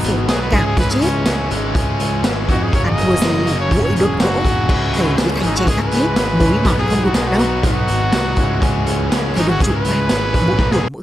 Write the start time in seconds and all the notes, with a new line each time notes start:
Already playing: B2 F#3 B3 D#4
0.03 G#1, closed hi-hat
0.27 B1 B2 F#3 B3 D#4 G#4, snare, closed hi-hat, tambourine
0.42 B4
0.52 C#2 C#3 E3 G#3 C#4 G#4, kick, closed hi-hat
0.67 G#4
0.76 C#2 C#3 E3 G#3 C#4 B4, kick, closed hi-hat
0.91 G#4
1.01 C#2 C#4, closed hi-hat
1.25 C#2 C#3 E3 G#3 C#4, snare, closed hi-hat, tambourine
1.50 G#1 C#3 E3 G#3 C#4, closed hi-hat
1.75 C#2 C#3 E3 G#3 C#4, kick, closed hi-hat
2.00 C#2, closed hi-hat
2.23 G#1 C#3 E3 G#3 C#4, snare, closed hi-hat, tambourine
2.48 F2 C#3 E3 G#3 C#4 F#4, kick, closed hi-hat
2.64 G#4
2.72 F#1 F#2 C#3 F#3 A#3 C#4 C#5, kick, closed hi-hat
2.86 D#5
2.97 F#1, closed hi-hat
3.21 F#1 F#2 C#3 F#3 A#3 C#4, snare, closed hi-hat, tambourine
3.45 F#2 C#3 F#3 A#3 C#4, closed hi-hat
3.60 C#5
3.70 F#1 F#2 C#3 F#3 A#3 C#4, kick, closed hi-hat
3.84 C#5
3.96 E1 G#4, closed hi-hat
4.19 F#1 F#2 C#3 F#3 A#3 C#4 F#4, snare, closed hi-hat, tambourine
4.43 E1 F#2 C#3 F#3 A#3 C#4, kick, closed hi-hat
4.68 C#2 C#3 E3 G#3 C#4, kick, crash
4.93 C#2, closed hi-hat
5.17 C#2 C#3 E3 G#3 C#4, snare, closed hi-hat, tambourine
5.41 G#1 C#3 E3 G#3 C#4 D#4, closed hi-hat
5.57 F#4
5.66 C#2 C#3 E3 G#3 C#4 G#4, kick, closed hi-hat
5.81 B4
5.91 C#2, closed hi-hat
6.15 G#1 C#3 E3 G#3 C#4, snare, closed hi-hat, tambourine
6.40 C#2 C#3 E3 G#3 C#4, kick, closed hi-hat
6.64 B1 B2 F#3 B3 D#4, kick, closed hi-hat
6.77 G#4, snare
6.90 B1, closed hi-hat
7.04 F#4
7.13 B1 B2 F#3 B3 D#4 G#4, snare, closed hi-hat, tambourine
7.28 F#4
7.38 B2 F#3 B3 D#4, closed hi-hat
7.63 B1 B2 F#3 B3 D#4 F#4, kick, closed hi-hat
7.88 G#1, closed hi-hat
8.12 C2 B2 F#3 B3 D#4, snare, closed hi-hat, tambourine
8.36 C#2 C#3 E3 G#3 C#4, kick, closed hi-hat
8.62 C#2 C#3 E3 G#3 C#4, kick, closed hi-hat
8.87 C#2, closed hi-hat
9.11 C#2 C#3 E3 G#3 C#4, snare, closed hi-hat, tambourine
9.36 G#1 C#3 E3 G#3 C#4 D#4, closed hi-hat
9.49 F#4
9.60 C#2 C#3 E3 G#3 C#4 G#4, kick, closed hi-hat
9.75 B4
9.85 C#2, closed hi-hat
10.09 G#1 C#3 E3 G#3 C#4, snare, closed hi-hat, tambourine
10.34 A#1 C#3 E3 G#3 C#4, kick, closed hi-hat
10.58 B1 B2 F#3 B3 D#4, kick, snare
10.71 G#4, snare
10.84 B1